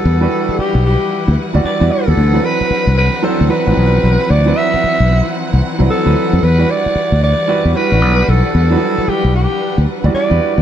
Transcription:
Already playing: string section E3 G3 B4 F#5, grand piano G3 D4 E4 F#4 A#4 B4, alto saxophone A4
0.05 fingered electric bass E2, string section E4
0.21 grand piano G3 D4 E4 F#4 B4
0.49 muted fingered electric bass stroke
0.59 alto saxophone G4, muted fingered electric bass stroke
0.75 fingered electric bass B1
0.86 alto saxophone G4
1.28 fingered electric bass D2
1.54 fingered electric bass D2, grand piano G3 D4 E4 F#4 D5
1.65 alto saxophone D5, muted fingered electric bass stroke
1.80 fingered electric bass E2, grand piano G3 D4 E4 F#4 D5
1.92 alto saxophone A4
2.08 fingered electric bass D#2
2.17 fingered electric bass D2, string section C4 D4
2.33 grand piano F#3 C4 D4 E4 B4
2.44 alto saxophone B4
2.61 muted fingered electric bass stroke
2.70 muted fingered electric bass stroke
2.87 fingered electric bass C2
2.98 alto saxophone B4
3.22 grand piano F#3 C4 D4 E4 C5, alto saxophone A4
3.41 fingered electric bass D2
3.49 grand piano F#3 C4 D4 E4 B4, alto saxophone B4
3.66 fingered electric bass A1, grand piano F3 C4 D4 E4 B4
3.72 grand piano F#3
3.77 fingered electric bass B1
4.04 fingered electric bass B1
4.30 fingered electric bass D2, string section E4, alto saxophone D5
4.46 grand piano F#3 C4 D4 E4 B4
4.57 alto saxophone E5
4.74 muted fingered electric bass stroke
4.84 muted fingered electric bass stroke
5.00 fingered electric bass B1
5.53 fingered electric bass C2
5.79 fingered electric bass C2, grand piano F#3 C4 D4 E4 B4
5.90 alto saxophone A4
6.05 fingered electric bass D2, grand piano F#3 C4 D4 E4 B4
6.33 fingered electric bass F2
6.42 fingered electric bass E2, string section G3 D4 B4, alto saxophone B4
6.58 grand piano G3 D4 E4 F#4 B4
6.70 alto saxophone D5
6.86 muted fingered electric bass stroke
6.95 muted fingered electric bass stroke
7.12 fingered electric bass D2
7.24 alto saxophone D5
7.48 grand piano G3 D4 E4 F#4 B4
7.65 fingered electric bass E2
7.74 grand piano G3 D4 E4 F#4 B4, alto saxophone B4
7.91 fingered electric bass A1, grand piano G3 D4 E4 F#4 B4
8.02 fingered electric bass B1
8.28 fingered electric bass B1, alto saxophone A4
8.55 fingered electric bass E2
8.70 grand piano F#3 D4 E4 F#4 B4
8.77 grand piano G3
8.98 muted fingered electric bass stroke
9.08 alto saxophone G4, muted fingered electric bass stroke
9.24 fingered electric bass B1
9.35 alto saxophone G4
9.78 fingered electric bass D2
10.04 fingered electric bass D2, grand piano G3 D4 E4 F#4 D5
10.14 alto saxophone D5, muted fingered electric bass stroke
10.30 fingered electric bass E2, grand piano G3 D4 E4 F#4 B4
10.58 fingered electric bass D#2

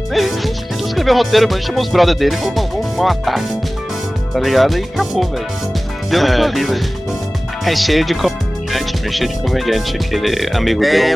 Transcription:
Already playing: analog synth bass A1, string section E5
0.05 closed hi-hat
0.17 analog synth bass A2, clean electric guitar C4 G4 A4 B4, vibraphone B4, open hi-hat
0.31 analog synth bass A2, reed electric piano C3 G3 A3 E4 B4, closed hi-hat
0.44 analog synth bass A1, kick, snare, closed hi-hat
0.57 muted clean electric guitar stroke, cross-stick, closed hi-hat
0.70 analog synth bass A2, reed electric piano C3 G3 A3 E4 B4, muted clean electric guitar stroke, open hi-hat
0.85 analog synth bass A2, closed hi-hat
0.97 analog synth bass A1, vibraphone B4, kick, cross-stick, closed hi-hat
1.11 clean electric guitar C4 G4 A4 B4, closed hi-hat
1.24 analog synth bass A2, open hi-hat
1.37 analog synth bass A2, reed electric piano C3 G3 A3 E4 B4, closed hi-hat
1.50 analog synth bass A1, kick, snare, closed hi-hat
1.64 clean electric guitar C4 G4 A4 B4, closed hi-hat
1.77 analog synth bass A2, open hi-hat
1.90 analog synth bass A2, muted clean electric guitar stroke, closed hi-hat
2.04 analog synth bass A1, vibraphone C5, kick, closed hi-hat
2.17 closed hi-hat
2.29 analog synth bass A2, clean electric guitar C4 G4 A4 B4, vibraphone E5, open hi-hat
2.43 analog synth bass A2, reed electric piano C3 G3 A3 E4 B4, closed hi-hat
2.56 analog synth bass A1, kick, snare, closed hi-hat
2.70 muted clean electric guitar stroke, cross-stick, closed hi-hat
2.82 analog synth bass A2, reed electric piano C3 G3 A3 E4 B4, muted clean electric guitar stroke, open hi-hat
2.97 analog synth bass A2, closed hi-hat
3.10 analog synth bass A1, kick, cross-stick, closed hi-hat
3.23 clean electric guitar C4 G4 A4 B4, closed hi-hat
3.36 analog synth bass A2, reed electric piano C3 G3 A3 A4 B4, cross-stick, open hi-hat
3.50 analog synth bass A2, closed hi-hat
3.63 analog synth bass A1, vibraphone A4, kick, snare, closed hi-hat
3.76 clean electric guitar C4 G4 A4 D5, closed hi-hat
3.88 analog synth bass G2, reed electric piano D3 G3 A3 B3 F4, clean electric guitar F4 G4 A4 B4, open hi-hat
4.03 analog synth bass G2, closed hi-hat
4.16 analog synth bass G1, vibraphone B4, string section E5, kick, closed hi-hat
4.31 closed hi-hat
4.36 vibraphone C5
4.42 analog synth bass G2, clean electric guitar F4 G4 A4 B4, vibraphone B4, open hi-hat
4.56 analog synth bass G2, reed electric piano D3 G3 A3 B3 F4, closed hi-hat
4.69 analog synth bass G1, kick, snare, closed hi-hat
4.83 muted clean electric guitar stroke, cross-stick, closed hi-hat
4.94 analog synth bass G2, reed electric piano D3 G3 A3 B3 F4, muted clean electric guitar stroke, open hi-hat
5.09 analog synth bass G2, closed hi-hat
5.22 analog synth bass G1, vibraphone E5, kick, cross-stick, closed hi-hat
5.29 vibraphone D5
5.35 clean electric guitar F4 G4 A4 B4, vibraphone E5, closed hi-hat
5.49 analog synth bass G2, open hi-hat
5.61 analog synth bass G2, reed electric piano D3 G3 A3 B3 F4, closed hi-hat
5.75 analog synth bass G1, vibraphone D5, kick, snare, closed hi-hat
5.88 clean electric guitar F4 G4 A4 B4, closed hi-hat
6.02 analog synth bass G2, open hi-hat
6.15 analog synth bass G2, muted clean electric guitar stroke, closed hi-hat
6.28 analog synth bass G1, vibraphone B4, kick, closed hi-hat
6.42 closed hi-hat
6.54 analog synth bass G2, clean electric guitar F4 G4 A4 B4, vibraphone G4, open hi-hat
6.68 analog synth bass G2, reed electric piano D3 G3 A3 B3 F4, closed hi-hat
6.82 analog synth bass G1, kick, snare, closed hi-hat
6.95 muted clean electric guitar stroke, cross-stick, closed hi-hat
7.06 analog synth bass G2, reed electric piano D3 G3 A3 B3 F4, muted clean electric guitar stroke, open hi-hat
7.22 analog synth bass G2, closed hi-hat
7.35 analog synth bass G1, kick, cross-stick, closed hi-hat
7.47 clean electric guitar F4 G4 A4 B4, closed hi-hat
7.61 analog synth bass G2, open hi-hat
7.75 analog synth bass G2, closed hi-hat
7.88 analog synth bass G1, kick, snare, closed hi-hat
8.01 clean electric guitar F4 G4 A4 B4, closed hi-hat
8.13 analog synth bass E1, reed electric piano D3 F3 G#3 C4 E4, clean electric guitar D4 F4 G#4 C5, open hi-hat
8.28 analog synth bass E1, closed hi-hat
8.40 analog synth bass E2, vibraphone G#4, kick, closed hi-hat
8.55 closed hi-hat
8.67 analog synth bass E1, clean electric guitar D4 F4 G#4 C5, vibraphone B4, open hi-hat
8.80 analog synth bass E1, reed electric piano D3 F3 G#3 C4 E5, closed hi-hat
8.94 analog synth bass E2, kick, snare, closed hi-hat
9.07 muted clean electric guitar stroke, cross-stick, closed hi-hat
9.19 analog synth bass E1, reed electric piano D3 F3 G#3 C4 E5, muted clean electric guitar stroke, open hi-hat
9.34 analog synth bass E1, closed hi-hat
9.47 analog synth bass E2, vibraphone B4, kick, cross-stick, closed hi-hat
9.60 clean electric guitar D4 F4 G#4 C5, closed hi-hat
9.72 analog synth bass E1, open hi-hat
9.86 analog synth bass E1, reed electric piano D3 F3 G#3 C4 E5, closed hi-hat
10.00 analog synth bass E2, kick, snare, closed hi-hat
10.13 clean electric guitar D4 F4 G#4 C5, closed hi-hat
10.26 analog synth bass E1, open hi-hat
10.40 analog synth bass E1, muted clean electric guitar stroke, closed hi-hat
10.53 analog synth bass E2, vibraphone C5, kick, closed hi-hat
10.67 closed hi-hat

